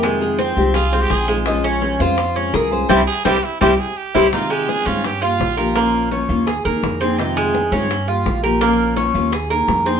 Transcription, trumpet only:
\new Staff \with { instrumentName = "Trumpet" } { \time 4/4 \key f \minor \tempo 4 = 168 r2 f'8. g'16 aes'8. r16 | r1 | r8 aes'8 g'8 e'8 g'8 aes'8 g'4 | f'8 g'8 aes'8 f'8 g'8 f'4.~ |
f'8 r2. r8 | r1 | r1 | }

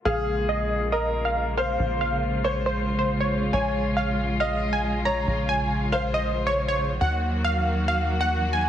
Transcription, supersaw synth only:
\new Staff \with { instrumentName = "Supersaw synth" } { \time 4/4 \key bes \minor \tempo 4 = 138 f''8. r16 ees''8. r16 ees''8 r16 f''8 r16 f''8~ | f''16 r16 f''8. r16 des''16 r16 c''8 r16 c''16 r16 des''8 r16 | aes''8. r16 f''8. r16 f''8 r16 aes''8 r16 bes''8~ | bes''16 r16 aes''8. r16 f''16 r16 ees''8 r16 des''16 r16 des''8 r16 |
ges''8. r16 f''8. r16 f''8 r16 ges''8 r16 aes''8 | }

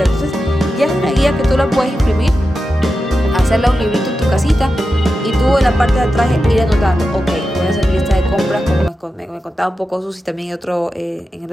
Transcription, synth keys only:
\new Staff \with { instrumentName = "Synth keys" } { \time 4/4 \key des \lydian \tempo 4 = 108 << { <bes ees' g' des''>8 <bes ees' g' des''>8 <bes ees' g' des''>8 <bes ees' g' des''>8 <bes ees' g' des''>8 <bes ees' g' des''>8 <bes ees' g' des''>8 <bes ees' g' c''>8~ | <bes ees' g' c''>8 <bes ees' g' ees''>8 <bes ees' g' c''>8 <bes ees' g' c''>8 <bes ees' g' c''>8 <bes ees' g' c''>8 <bes ees' g' c''>8 <aes ees' g' c''>8~ | <aes ees' g' c''>8 <aes ees' g' bes'>8 <aes ees' g' c''>8 <aes ees' g' c''>8 <aes ees' g' c''>8 <aes ees' g' c''>8 <aes ees' g' c''>8 <aes ees' g' bes'>8 | <aes des' f' des''>8 <aes des' f' des''>8 <aes des' f' des''>8 <aes des' f' des''>8 <aes des' f' des''>8 <aes des' f' des''>8 <aes des' f' des''>8 <bes ees' g' des''>8 | } \\ { ees4 r2 r8 ees8~ | ees4 r2 r8 ees8~ | ees4 r2. | ees4. r2 ees8 | } >> }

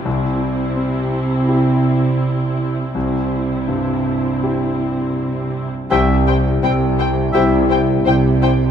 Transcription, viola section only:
\new Staff \with { instrumentName = "Viola section" } { \time 4/4 \key c \mixolydian \tempo 4 = 83 <c' e'>1 | <c' e'>2.~ <c' e'>8 r8 | \key c \major e'8 e'8 e'8 e'8 e'8 e'8 e'8 e'8 | }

